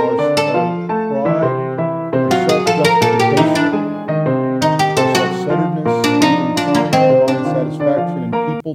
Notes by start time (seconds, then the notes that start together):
Already playing: C4 A#4 C5 A5
0.18 D3 D4 D5
0.37 A4
0.54 F3 F4 F5
0.89 A3 A4 A5
1.25 E3 E4 E5
1.42 C3 C4 C5
1.78 E3 E4 E5
2.13 C3 C4 C5
2.30 F#3 F4 F#4 F#5
2.49 G#4
2.66 F3 F4 A4 F5
2.85 A#4
3.01 A#2 A#3 A4 A#4
3.20 G4
3.37 E3 D#4 E4 E5
3.55 D4
3.73 G#3 G#4 G#5
4.08 D#3 D#4 D#5
4.26 C3 C4 C5
4.61 D#3 D#4 D#5
4.79 G4
4.97 C3 C4 A4 C5
5.14 F#3 F#4 F#5
5.49 F3 F4 F5
5.85 A#2 A#3 A#4
6.04 D4
6.20 F3 D#4 F4 D5
6.56 F3 D4 F4 F5
6.75 A#3
6.91 D#3 C4 D#4 D#5
7.09 C3 C4 C5
7.28 D4
7.44 D#3 F4 F5
7.80 D3 D4 D5
7.97 F3 F4 F5
8.32 A#3 A#4 A#5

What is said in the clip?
our, our pride, our self justification, our self centeredness, and even trying to find satisfaction in people